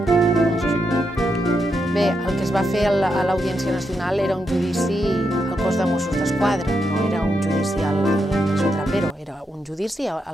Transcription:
0.07 tuba A1, euphonium F4, woodwind section A4, concert bass drum, snare, crash
0.21 snare
0.34 french horn section A3 C4 F4, euphonium E4, trumpet section C5, snare
0.61 tuba A1, euphonium D4, woodwind section F4, concert bass drum
0.89 french horn section A3 C4 F4, euphonium C4, trumpet section C5, snare
1.16 tuba A#1, euphonium A#3, woodwind section G4, concert bass drum, snare
1.43 french horn section F3 D4 F4, euphonium D4, trumpet section F5, snare
1.59 snare
1.71 tuba F2, euphonium C4, woodwind section F4, concert bass drum, snare
1.86 snare
1.99 french horn section F3 D4 F4, euphonium A#3, trumpet section F5, snare
2.26 tuba C2, euphonium G3, woodwind section C5, concert bass drum, snare
2.41 snare
2.55 french horn section F3 C4 F4, trumpet section C5, snare
2.82 tuba G1, concert bass drum
3.10 french horn section F3 C4 F4, trumpet section C5, snare
3.37 tuba C2, concert bass drum, snare
3.64 french horn section G3 C4 E4, trumpet section C5
3.92 tuba G1, concert bass drum, snare
4.20 french horn section G3 C4 E4, trumpet section C5
4.47 tuba F2, euphonium C4, concert bass drum, snare, crash
4.61 snare
4.74 french horn section A3 C4 F4, euphonium A#3, trumpet section C5, snare
5.02 tuba C2, euphonium A3, woodwind section A4, concert bass drum
5.28 french horn section A3 C4 F4, euphonium C4, trumpet section C5, snare
5.56 tuba F2, euphonium A3, woodwind section C5, concert bass drum, snare
5.84 french horn section A3 C4 F4, euphonium C4, trumpet section C5, snare
5.98 snare
6.12 tuba C2, euphonium D4, woodwind section A4, concert bass drum, snare
6.26 snare
6.39 french horn section A3 C4 F4, euphonium C4, trumpet section C5, snare
6.67 tuba G2, euphonium A#3, woodwind section G4, concert bass drum, snare
6.81 snare
6.93 euphonium A3, french horn section A#3 C4 E4, trumpet section C5, snare
7.22 tuba G2, euphonium G3, concert bass drum
7.49 french horn section A#3 C4 E4, trumpet section C5, snare
7.76 tuba G2, woodwind section E4, concert bass drum, snare
8.04 french horn section A#3 C4 E4, woodwind section D4, trumpet section C5, snare
8.18 snare
8.31 tuba G2, woodwind section C4, concert bass drum, snare
8.45 snare
8.59 french horn section A#3 C4 E4, woodwind section E4, trumpet section C5, snare
8.86 tuba A1, euphonium C4, woodwind section F4, concert bass drum, snare, crash
9.00 snare

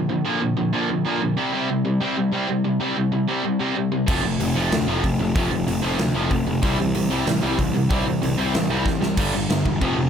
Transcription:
0.10 distorted electric guitar A#2 D3, overdriven electric guitar F3
0.25 distorted electric guitar A#2 D3 F3, overdriven electric guitar A#3
0.41 distorted electric guitar A#2 D3, overdriven electric guitar F3
0.57 distorted electric guitar A#2 D3, overdriven electric guitar F3
0.73 distorted electric guitar A#2 D3 F3, overdriven electric guitar A#3
0.90 distorted electric guitar A#2 D3, overdriven electric guitar F3
1.06 distorted electric guitar A#2 D3 F3, overdriven electric guitar A#3
1.22 distorted electric guitar A#2 D3, overdriven electric guitar F3
1.37 distorted electric guitar C3 G3 C4
1.53 distorted electric guitar C3 G3 C4
1.69 distorted electric guitar C3 G3
1.85 distorted electric guitar C3 G3
2.01 distorted electric guitar C3 G3 C4
2.17 distorted electric guitar C3 G3
2.32 distorted electric guitar C3 G3 C4
2.48 distorted electric guitar C3 G3
2.64 distorted electric guitar C3 G3
2.80 distorted electric guitar C3 G3 C4
2.97 distorted electric guitar C3 G3
3.12 distorted electric guitar C3 G3
3.28 distorted electric guitar C3 G3 C4
3.44 distorted electric guitar C3 G3
3.60 distorted electric guitar C3 G3 C4
3.76 distorted electric guitar C3 G3
3.92 distorted electric guitar C3 G3
4.07 picked electric bass F1, overdriven electric guitar F2 C3, distorted electric guitar F3 A3 C4, kick, crash
4.23 picked electric bass F1, overdriven electric guitar F2 C3, distorted electric guitar F3 A3
4.40 picked electric bass F1, overdriven electric guitar F2 C3, distorted electric guitar F3 A3, open hi-hat
4.55 picked electric bass F1, overdriven electric guitar F2 C3, distorted electric guitar F3 A3 C4
4.71 picked electric bass D2, overdriven electric guitar F2 C3, distorted electric guitar F3 A3, snare, open hi-hat
4.87 picked electric bass F1, overdriven electric guitar F2 C3, distorted electric guitar F3 A3 C4
5.03 picked electric bass F1, overdriven electric guitar F2 C3, distorted electric guitar F3 A3, kick, open hi-hat
5.19 picked electric bass F1, overdriven electric guitar F2 C3, distorted electric guitar F3 A3
5.35 picked electric bass F1, overdriven electric guitar F2 C3, distorted electric guitar F3 A3 C4, kick, open hi-hat
5.51 picked electric bass F1, overdriven electric guitar F2 C3, distorted electric guitar F3 A3
5.67 picked electric bass F1, overdriven electric guitar F2 C3, distorted electric guitar F3 A3, open hi-hat
5.82 picked electric bass F1, overdriven electric guitar F2 C3, distorted electric guitar F3 A3 C4
5.99 picked electric bass D2, overdriven electric guitar F2 C3, distorted electric guitar F3 A3, snare, open hi-hat
6.14 picked electric bass F1, overdriven electric guitar F2 C3, distorted electric guitar F3 A3 C4
6.30 picked electric bass F1, overdriven electric guitar F2 C3, distorted electric guitar F3 A3, kick, open hi-hat
6.47 picked electric bass F1, overdriven electric guitar F2 C3, distorted electric guitar F3 A3
6.62 picked electric bass C2, distorted electric guitar C3 E3 G3, overdriven electric guitar C4, kick, open hi-hat
6.79 picked electric bass C2, distorted electric guitar C3 E3, overdriven electric guitar G3
6.95 picked electric bass C2, distorted electric guitar C3 E3, overdriven electric guitar G3, open hi-hat
7.10 picked electric bass C2, distorted electric guitar C3 E3 G3, overdriven electric guitar C4
7.26 picked electric bass A1, distorted electric guitar C3 E3, overdriven electric guitar G3, snare, open hi-hat
7.42 picked electric bass C2, distorted electric guitar C3 E3 G3, overdriven electric guitar C4
7.58 picked electric bass C2, distorted electric guitar C3 E3, overdriven electric guitar G3, kick, open hi-hat
7.74 picked electric bass C2, distorted electric guitar C3 E3, overdriven electric guitar G3
7.90 picked electric bass C2, distorted electric guitar C3 E3 G3, overdriven electric guitar C4, kick, open hi-hat
8.06 picked electric bass C2, distorted electric guitar C3 E3, overdriven electric guitar G3
8.22 picked electric bass C2, distorted electric guitar C3 E3, overdriven electric guitar G3, open hi-hat
8.38 picked electric bass C2, distorted electric guitar C3 E3 G3, overdriven electric guitar C4
8.54 picked electric bass A1, distorted electric guitar C3 E3, overdriven electric guitar G3, snare, open hi-hat
8.70 picked electric bass C2, distorted electric guitar C3 E3 G3, overdriven electric guitar C4
8.86 picked electric bass C2, distorted electric guitar C3 E3, overdriven electric guitar G3, kick, snare
9.02 picked electric bass C2, distorted electric guitar C3 E3, overdriven electric guitar G3, snare
9.17 picked electric bass G1, distorted electric guitar G2 D3 G3, kick, crash
9.34 picked electric bass G1, distorted electric guitar G2 D3
9.49 picked electric bass G1, distorted electric guitar G2 D3, snare, crash
9.65 picked electric bass E1, distorted electric guitar G2 D3, kick
9.81 picked electric bass F1, distorted electric guitar F2 C3 F3, kick, crash
9.97 picked electric bass F1, distorted electric guitar F2 C3

